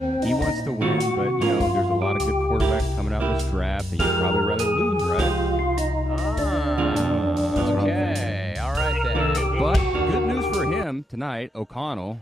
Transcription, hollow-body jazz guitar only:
0.81 D#3 G3 C4 F4
1.41 F3 A#3 C#4
2.60 A#3 E4 G4
3.20 A#3 E4 G4
4.00 F3 G#3 D#4 G4
5.19 F3 G#3 D#4 G4
6.78 D3 G#3 C4 F4
7.57 F3 B3
9.15 D#3 A#3 D4
9.94 D#3 A#3 D4

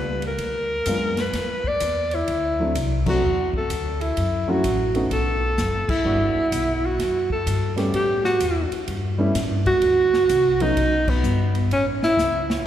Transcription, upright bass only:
Already playing: C#2
0.39 D2
0.86 F#2
1.33 F2
1.81 E2
2.28 D2
2.75 C2
3.23 E2
3.70 D2
4.17 F#2
4.64 A1
5.11 B1
5.58 F#1
5.89 muted upright bass stroke
6.05 G1
6.35 muted upright bass stroke
6.52 B1
6.99 F#2
7.46 G2
7.93 A2
8.40 E2
8.71 muted upright bass stroke
8.88 G2
9.35 A2
9.50 G2
9.66 E2
9.82 D2
10.29 C2
10.77 B1
11.23 G1
11.71 A1
12.17 C#2

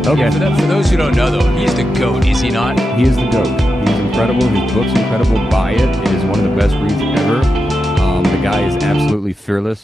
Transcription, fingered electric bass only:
0.03 D2
0.44 D2
0.57 D3
0.85 D2
1.13 D2
1.40 A1
1.67 B1
1.94 C2
2.63 C2
2.76 C3
3.04 B2
3.31 C2
3.59 C2
3.86 A1
4.13 B1
4.41 C2
4.82 C2
4.96 C3
5.23 C2
5.51 C2
5.78 A1
6.05 B1
6.33 A1
6.60 D2
7.01 D2
7.14 D3
7.42 D2
7.68 D2
7.97 B1
8.25 C2
8.53 B1
8.80 D2

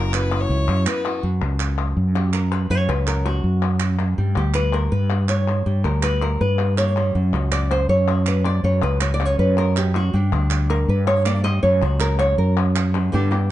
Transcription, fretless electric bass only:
Already playing: F#1
0.49 C#2
0.68 F#2
1.23 F#2
1.41 C#2
1.97 F#2
2.70 F#2
2.88 C#2
3.44 F#2
4.18 G2
4.36 D2
4.92 G2
5.66 G2
5.84 D2
6.41 G2
7.15 F#2
7.33 C#2
7.89 F#2
8.64 F#2
8.83 C#2
9.39 F#2
10.14 G2
10.32 D2
10.88 G2
11.63 F#2
11.82 C#2
12.38 F#2
13.14 G2

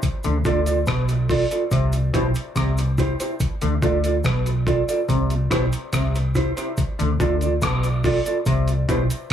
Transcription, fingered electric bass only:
0.26 D2
0.46 D2
0.88 B1
1.72 C2
2.15 B1
2.57 C2
3.63 D2
3.83 D2
4.25 B1
5.10 C2
5.52 B1
5.94 C2
7.01 D2
7.21 D2
7.63 B1
8.47 C2
8.90 B1

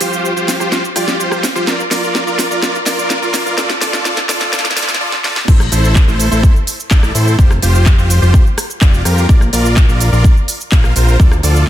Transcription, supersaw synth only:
0.01 F4 G4 C5
0.36 F4 G4 C5
0.60 F4 G4 C5
0.96 F4 G4 D5
1.20 F4 G4 C5
1.55 F4 G4 C5
1.67 F4 A#4 D5
1.91 F4 A#4 D5
2.27 F4 A#4 D5
2.51 F4 A#4 D5
2.62 F4 A#4 D5
2.86 F4 A#4 D5
3.22 F4 A#4 D5
3.46 F4 A#4 D5
3.58 F4 A4 D5
3.81 F4 A4 D5
4.05 F4 A4 D5
4.29 F4 A4 D5
4.53 F4 A4 D5
4.77 F4 A4 D5
5.01 F4 A4 D5
5.24 F4 A4 D5
5.48 E4 A4 C5
5.72 E4 A4 C5
6.08 E4 A4 C5
6.32 E4 A4 C5
6.91 E4 A4 D5
7.15 E4 A4 C5
7.39 G4
7.62 F4 G4 C5
7.98 F4 G4 C5
8.22 F4 G4 C5
8.81 F4 G4 D5
9.05 F4 G4 A#4
9.29 D5
9.53 F4 A#4 D5
9.89 F4 A#4 D5
10.13 F4 A#4 D5
10.72 F4 A#4 F5
10.96 F4 A#4 C5
11.43 F4 A4 D5

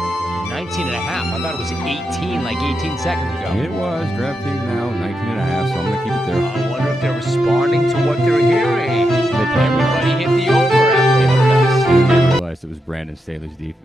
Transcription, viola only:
0.00 D4
0.23 D4
0.46 D4
0.68 D4
0.90 D4
1.14 B3
1.36 B3
1.59 B3
1.82 B3
2.05 B3
2.27 B3
2.51 C4
2.75 C4
2.98 C4
3.21 C4
3.45 C4
3.68 C4
3.93 B3
4.17 B3
4.41 G4
4.66 F4
4.90 E4
5.13 D4
5.37 G4
5.73 B4
5.86 A4
6.09 G4
6.32 F4
6.54 E4
6.79 D4
7.01 E4
7.24 F4
7.94 E4
8.17 F4
8.53 A4
8.63 G4
8.87 F4
9.10 E4
9.32 D4
9.55 C4
9.79 D4
10.01 E4
10.25 F4
10.48 G4
10.70 A4
10.93 G4
11.29 B4
11.39 A4
11.62 G4
11.85 F4
12.09 E4
12.31 B4

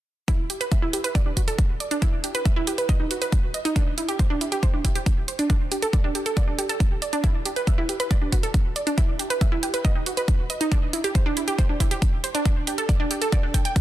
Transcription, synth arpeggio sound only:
0.28 E4
0.50 G4
0.61 B4
0.72 E5
0.82 E4
0.93 G4
1.04 B4
1.15 D5
1.26 D4
1.37 F#4
1.48 A4
1.80 D5
1.91 D4
2.02 E4
2.24 G4
2.35 B4
2.46 E5
2.56 E4
2.67 G4
2.78 B4
2.89 D#5
3.00 D#4
3.11 F#4
3.22 B4
3.54 D#5
3.65 D#4
3.76 D4
3.98 E4
4.08 G4
4.19 C5
4.30 D4
4.41 E4
4.52 G4
4.63 C5
4.74 D4
4.85 E4
4.95 G4
5.28 C5
5.39 D4
5.50 D4
5.72 G4
5.82 A4
5.93 D5
6.04 D4
6.15 G4
6.26 A4
6.37 D5
6.48 D4
6.59 G4
6.69 A4
7.02 D5
7.13 D4
7.24 E4
7.45 G4
7.56 B4
7.67 E5
7.78 E4
7.89 G4
8.00 B4
8.11 D5
8.22 D4
8.32 F#4
8.43 A4
8.76 D5
8.87 D4
8.98 E4
9.19 G4
9.30 B4
9.41 E5
9.52 E4
9.63 G4
9.74 B4
9.85 D#5
9.95 D#4
10.06 F#4
10.17 B4
10.50 D#5
10.61 D#4
10.72 D4
10.93 E4
11.04 G4
11.15 C5
11.26 D4
11.37 E4
11.48 G4
11.59 C5
11.69 D4
11.80 E4
11.91 G4
12.24 C5
12.35 D4
12.45 D4
12.67 G4
12.78 A4
12.89 D5
13.00 D4
13.11 G4
13.22 A4
13.32 D5
13.43 D4
13.54 G5
13.65 G5

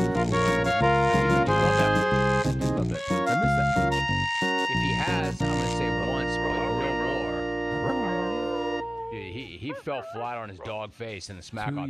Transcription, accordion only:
0.15 F4 A#4
0.32 A#4 C#5
0.66 C#5 F5
0.82 F4 A#4
1.48 G#4 C5
2.95 C#5
3.27 F5
3.92 A#5
5.40 A#5

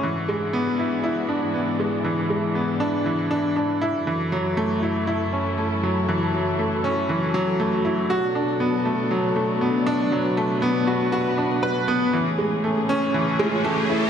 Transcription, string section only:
0.03 G#2 E3 D4 F#4
2.05 E4
4.06 F#2 F#3 E4 A4
8.09 B2 D4 A4
10.12 B4
12.13 A2 E3 C#4 G#4

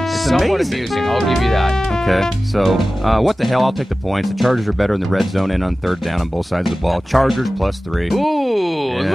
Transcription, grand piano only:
1.21 F3 G#3 C4 D#4 G4
2.66 F3 A#3 C4 D#4 A#4

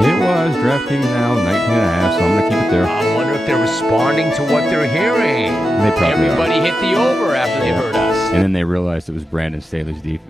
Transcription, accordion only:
0.03 G#4
0.20 F#4
0.53 A4
0.70 B4
0.86 C#5
1.03 D5
1.36 D5
1.52 E5
1.69 D5
2.01 B4
2.17 A4
2.51 G#4
2.68 F#4
2.84 G#4
3.00 A4
3.17 B4
3.33 C#5
3.50 B4
3.81 A4
3.98 C#5
4.30 D5
4.48 E5
4.64 C#5
4.98 B4
5.13 A4
5.42 A4
5.47 G#4
5.63 F#4
5.79 A4
5.96 G#4
6.12 F#4
6.46 A4
6.63 B4
6.96 D5
7.28 D5
7.44 E5
7.60 C#5
7.92 B4
8.09 A4

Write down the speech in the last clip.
It was DraftKings now 19 and a half. So I'm going to keep it there. I wonder if they're responding to what they're hearing. They probably are. Everybody hit the over after they Yep. heard us. And then they realized it was Brandon Staley's deep.